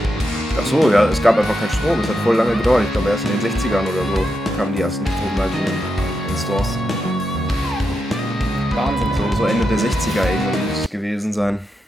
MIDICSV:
0, 0, Header, 1, 5, 480
1, 0, Start_track
1, 0, Tempo, 608519
1, 157, Time_signature, 4, 2, 24, 8
1, 8567, End_track
2, 0, Start_track
2, 0, Title_t, "Lead electric guitar"
2, 0, Program_c, 0, 29
2, 891, Note_on_c, 0, 73, 73
2, 1001, Note_off_c, 0, 73, 0
2, 1018, Note_on_c, 0, 78, 85
2, 1473, Note_off_c, 0, 78, 0
2, 1498, Note_on_c, 0, 75, 69
2, 1953, Note_off_c, 0, 75, 0
2, 1968, Note_on_c, 0, 75, 78
2, 2195, Note_off_c, 0, 75, 0
2, 2218, Note_on_c, 0, 73, 76
2, 2906, Note_off_c, 0, 73, 0
2, 2935, Note_on_c, 0, 73, 84
2, 3275, Note_off_c, 0, 73, 0
2, 3287, Note_on_c, 0, 73, 79
2, 3514, Note_off_c, 0, 73, 0
2, 3991, Note_on_c, 0, 68, 86
2, 4226, Note_off_c, 0, 68, 0
2, 4238, Note_on_c, 0, 73, 86
2, 4364, Note_off_c, 0, 73, 0
2, 4364, Note_on_c, 0, 75, 71
2, 4709, Note_off_c, 0, 75, 0
2, 4725, Note_on_c, 0, 73, 89
2, 6128, Note_off_c, 0, 73, 0
2, 6410, Note_on_c, 0, 75, 89
2, 6868, Note_off_c, 0, 75, 0
2, 6876, Note_on_c, 0, 71, 104
2, 7573, Note_off_c, 0, 71, 0
2, 7606, Note_on_c, 0, 71, 73
2, 7826, Note_off_c, 0, 71, 0
2, 7836, Note_on_c, 0, 71, 79
2, 8067, Note_off_c, 0, 71, 0
2, 8082, Note_on_c, 0, 66, 80
2, 8311, Note_off_c, 0, 66, 0
2, 8314, Note_on_c, 0, 63, 84
2, 8567, Note_off_c, 0, 63, 0
2, 8567, End_track
3, 0, Start_track
3, 0, Title_t, "Overdriven electric guitar"
3, 0, Program_c, 1, 29
3, 0, Note_on_c, 1, 44, 90
3, 0, Note_on_c, 1, 51, 108
3, 0, Note_on_c, 1, 56, 114
3, 126, Note_off_c, 1, 51, 0
3, 135, Note_on_c, 1, 51, 79
3, 144, Note_off_c, 1, 44, 0
3, 146, Note_off_c, 1, 56, 0
3, 152, Note_on_c, 1, 58, 76
3, 157, Note_on_c, 1, 63, 91
3, 1091, Note_off_c, 1, 51, 0
3, 1100, Note_off_c, 1, 58, 0
3, 1102, Note_off_c, 1, 63, 0
3, 1112, Note_on_c, 1, 44, 81
3, 1124, Note_on_c, 1, 51, 82
3, 1133, Note_on_c, 1, 56, 80
3, 2060, Note_off_c, 1, 44, 0
3, 2066, Note_off_c, 1, 51, 0
3, 2070, Note_off_c, 1, 56, 0
3, 2078, Note_on_c, 1, 49, 80
3, 2091, Note_on_c, 1, 56, 83
3, 2103, Note_on_c, 1, 61, 81
3, 3982, Note_off_c, 1, 49, 0
3, 3986, Note_on_c, 1, 42, 83
3, 3989, Note_off_c, 1, 56, 0
3, 4000, Note_on_c, 1, 49, 95
3, 4004, Note_on_c, 1, 54, 103
3, 4864, Note_off_c, 1, 61, 0
3, 5896, Note_off_c, 1, 42, 0
3, 5897, Note_off_c, 1, 49, 0
3, 5905, Note_off_c, 1, 54, 0
3, 5907, Note_on_c, 1, 49, 74
3, 5917, Note_on_c, 1, 56, 90
3, 5922, Note_on_c, 1, 61, 97
3, 7815, Note_off_c, 1, 49, 0
3, 7820, Note_off_c, 1, 56, 0
3, 7823, Note_off_c, 1, 61, 0
3, 7825, Note_on_c, 1, 51, 87
3, 7835, Note_on_c, 1, 58, 94
3, 7849, Note_on_c, 1, 63, 87
3, 8567, Note_off_c, 1, 51, 0
3, 8567, Note_off_c, 1, 58, 0
3, 8567, Note_off_c, 1, 63, 0
3, 8567, End_track
4, 0, Start_track
4, 0, Title_t, "Picked electric bass"
4, 0, Program_c, 2, 34
4, 0, Note_on_c, 2, 32, 88
4, 122, Note_off_c, 2, 32, 0
4, 164, Note_on_c, 2, 39, 92
4, 342, Note_off_c, 2, 39, 0
4, 520, Note_on_c, 2, 48, 72
4, 699, Note_off_c, 2, 48, 0
4, 763, Note_on_c, 2, 39, 74
4, 941, Note_off_c, 2, 39, 0
4, 1122, Note_on_c, 2, 32, 89
4, 1210, Note_off_c, 2, 32, 0
4, 1367, Note_on_c, 2, 36, 86
4, 1634, Note_off_c, 2, 36, 0
4, 1712, Note_on_c, 2, 44, 79
4, 1804, Note_off_c, 2, 44, 0
4, 1951, Note_on_c, 2, 36, 77
4, 2043, Note_off_c, 2, 36, 0
4, 2082, Note_on_c, 2, 37, 104
4, 2261, Note_off_c, 2, 37, 0
4, 2325, Note_on_c, 2, 41, 78
4, 2412, Note_off_c, 2, 41, 0
4, 2556, Note_on_c, 2, 46, 87
4, 2827, Note_off_c, 2, 46, 0
4, 2917, Note_on_c, 2, 37, 83
4, 3007, Note_off_c, 2, 37, 0
4, 3158, Note_on_c, 2, 37, 74
4, 3428, Note_off_c, 2, 37, 0
4, 3521, Note_on_c, 2, 32, 84
4, 3609, Note_off_c, 2, 32, 0
4, 3769, Note_on_c, 2, 41, 93
4, 3854, Note_off_c, 2, 41, 0
4, 4001, Note_on_c, 2, 42, 96
4, 4180, Note_off_c, 2, 42, 0
4, 4366, Note_on_c, 2, 51, 81
4, 4543, Note_off_c, 2, 51, 0
4, 4596, Note_on_c, 2, 42, 89
4, 4776, Note_off_c, 2, 42, 0
4, 4958, Note_on_c, 2, 39, 92
4, 5048, Note_off_c, 2, 39, 0
4, 5196, Note_on_c, 2, 46, 83
4, 5467, Note_off_c, 2, 46, 0
4, 5562, Note_on_c, 2, 54, 80
4, 5650, Note_off_c, 2, 54, 0
4, 5797, Note_on_c, 2, 39, 79
4, 5887, Note_off_c, 2, 39, 0
4, 5919, Note_on_c, 2, 37, 98
4, 6098, Note_off_c, 2, 37, 0
4, 6151, Note_on_c, 2, 41, 84
4, 6243, Note_off_c, 2, 41, 0
4, 6395, Note_on_c, 2, 46, 93
4, 6666, Note_off_c, 2, 46, 0
4, 6745, Note_on_c, 2, 37, 76
4, 6839, Note_off_c, 2, 37, 0
4, 6990, Note_on_c, 2, 37, 75
4, 7262, Note_off_c, 2, 37, 0
4, 7347, Note_on_c, 2, 32, 78
4, 7440, Note_off_c, 2, 32, 0
4, 7594, Note_on_c, 2, 34, 89
4, 7684, Note_off_c, 2, 34, 0
4, 7830, Note_on_c, 2, 39, 96
4, 8012, Note_off_c, 2, 39, 0
4, 8181, Note_on_c, 2, 48, 79
4, 8366, Note_off_c, 2, 48, 0
4, 8430, Note_on_c, 2, 39, 81
4, 8567, Note_off_c, 2, 39, 0
4, 8567, End_track
5, 0, Start_track
5, 0, Title_t, "Drums"
5, 37, Note_on_c, 9, 36, 81
5, 116, Note_off_c, 9, 36, 0
5, 159, Note_on_c, 9, 36, 110
5, 161, Note_on_c, 9, 49, 121
5, 238, Note_off_c, 9, 36, 0
5, 240, Note_off_c, 9, 49, 0
5, 399, Note_on_c, 9, 36, 78
5, 402, Note_on_c, 9, 46, 57
5, 478, Note_off_c, 9, 36, 0
5, 481, Note_off_c, 9, 46, 0
5, 645, Note_on_c, 9, 38, 110
5, 645, Note_on_c, 9, 46, 72
5, 723, Note_off_c, 9, 46, 0
5, 724, Note_off_c, 9, 38, 0
5, 882, Note_on_c, 9, 36, 65
5, 883, Note_on_c, 9, 46, 46
5, 961, Note_off_c, 9, 36, 0
5, 962, Note_off_c, 9, 46, 0
5, 1131, Note_on_c, 9, 46, 75
5, 1210, Note_off_c, 9, 46, 0
5, 1365, Note_on_c, 9, 36, 84
5, 1368, Note_on_c, 9, 46, 56
5, 1444, Note_off_c, 9, 36, 0
5, 1447, Note_off_c, 9, 46, 0
5, 1606, Note_on_c, 9, 38, 105
5, 1606, Note_on_c, 9, 46, 70
5, 1685, Note_off_c, 9, 38, 0
5, 1685, Note_off_c, 9, 46, 0
5, 1849, Note_on_c, 9, 46, 50
5, 1928, Note_off_c, 9, 46, 0
5, 2086, Note_on_c, 9, 36, 112
5, 2087, Note_on_c, 9, 46, 79
5, 2164, Note_off_c, 9, 36, 0
5, 2166, Note_off_c, 9, 46, 0
5, 2325, Note_on_c, 9, 36, 87
5, 2328, Note_on_c, 9, 46, 53
5, 2404, Note_off_c, 9, 36, 0
5, 2407, Note_off_c, 9, 46, 0
5, 2570, Note_on_c, 9, 38, 103
5, 2570, Note_on_c, 9, 46, 72
5, 2649, Note_off_c, 9, 38, 0
5, 2649, Note_off_c, 9, 46, 0
5, 2804, Note_on_c, 9, 36, 71
5, 2809, Note_on_c, 9, 46, 45
5, 2883, Note_off_c, 9, 36, 0
5, 2888, Note_off_c, 9, 46, 0
5, 3047, Note_on_c, 9, 46, 80
5, 3126, Note_off_c, 9, 46, 0
5, 3282, Note_on_c, 9, 36, 79
5, 3283, Note_on_c, 9, 46, 62
5, 3361, Note_off_c, 9, 36, 0
5, 3362, Note_off_c, 9, 46, 0
5, 3517, Note_on_c, 9, 46, 77
5, 3518, Note_on_c, 9, 38, 110
5, 3596, Note_off_c, 9, 46, 0
5, 3597, Note_off_c, 9, 38, 0
5, 3758, Note_on_c, 9, 46, 61
5, 3837, Note_off_c, 9, 46, 0
5, 3996, Note_on_c, 9, 36, 119
5, 3996, Note_on_c, 9, 46, 83
5, 4074, Note_off_c, 9, 46, 0
5, 4075, Note_off_c, 9, 36, 0
5, 4236, Note_on_c, 9, 36, 88
5, 4236, Note_on_c, 9, 46, 56
5, 4315, Note_off_c, 9, 36, 0
5, 4315, Note_off_c, 9, 46, 0
5, 4355, Note_on_c, 9, 38, 27
5, 4434, Note_off_c, 9, 38, 0
5, 4471, Note_on_c, 9, 46, 82
5, 4472, Note_on_c, 9, 38, 104
5, 4550, Note_off_c, 9, 46, 0
5, 4551, Note_off_c, 9, 38, 0
5, 4715, Note_on_c, 9, 36, 77
5, 4716, Note_on_c, 9, 46, 50
5, 4794, Note_off_c, 9, 36, 0
5, 4795, Note_off_c, 9, 46, 0
5, 4958, Note_on_c, 9, 46, 79
5, 5037, Note_off_c, 9, 46, 0
5, 5196, Note_on_c, 9, 36, 83
5, 5199, Note_on_c, 9, 46, 50
5, 5274, Note_off_c, 9, 36, 0
5, 5278, Note_off_c, 9, 46, 0
5, 5438, Note_on_c, 9, 46, 71
5, 5439, Note_on_c, 9, 38, 105
5, 5517, Note_off_c, 9, 46, 0
5, 5518, Note_off_c, 9, 38, 0
5, 5679, Note_on_c, 9, 46, 56
5, 5758, Note_off_c, 9, 46, 0
5, 5915, Note_on_c, 9, 36, 119
5, 5920, Note_on_c, 9, 46, 85
5, 5994, Note_off_c, 9, 36, 0
5, 5999, Note_off_c, 9, 46, 0
5, 6154, Note_on_c, 9, 36, 78
5, 6157, Note_on_c, 9, 46, 52
5, 6232, Note_off_c, 9, 36, 0
5, 6235, Note_off_c, 9, 46, 0
5, 6398, Note_on_c, 9, 46, 70
5, 6399, Note_on_c, 9, 38, 117
5, 6477, Note_off_c, 9, 46, 0
5, 6478, Note_off_c, 9, 38, 0
5, 6632, Note_on_c, 9, 36, 80
5, 6636, Note_on_c, 9, 46, 49
5, 6711, Note_off_c, 9, 36, 0
5, 6715, Note_off_c, 9, 46, 0
5, 6873, Note_on_c, 9, 36, 66
5, 6951, Note_off_c, 9, 36, 0
5, 6992, Note_on_c, 9, 36, 49
5, 7071, Note_off_c, 9, 36, 0
5, 7112, Note_on_c, 9, 36, 69
5, 7191, Note_off_c, 9, 36, 0
5, 7232, Note_on_c, 9, 36, 70
5, 7311, Note_off_c, 9, 36, 0
5, 7352, Note_on_c, 9, 36, 80
5, 7431, Note_off_c, 9, 36, 0
5, 7477, Note_on_c, 9, 38, 78
5, 7556, Note_off_c, 9, 38, 0
5, 7591, Note_on_c, 9, 36, 86
5, 7670, Note_off_c, 9, 36, 0
5, 7712, Note_on_c, 9, 38, 78
5, 7791, Note_off_c, 9, 38, 0
5, 7830, Note_on_c, 9, 36, 116
5, 7832, Note_on_c, 9, 46, 92
5, 7909, Note_off_c, 9, 36, 0
5, 7911, Note_off_c, 9, 46, 0
5, 8072, Note_on_c, 9, 36, 87
5, 8074, Note_on_c, 9, 46, 59
5, 8151, Note_off_c, 9, 36, 0
5, 8152, Note_off_c, 9, 46, 0
5, 8196, Note_on_c, 9, 38, 26
5, 8275, Note_off_c, 9, 38, 0
5, 8309, Note_on_c, 9, 46, 79
5, 8310, Note_on_c, 9, 38, 106
5, 8388, Note_off_c, 9, 46, 0
5, 8389, Note_off_c, 9, 38, 0
5, 8567, End_track
0, 0, End_of_file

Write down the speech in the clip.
Ach so, ja, es gab einfach keinen Strom. Es hat voll lange gedauert. Ich glaube, erst in den 60ern oder so kamen die ersten Stromleitungen Ach, ins Dorf. Wahnsinn, ey. So, so Ende der 60er irgendwann muss es gewesen sein.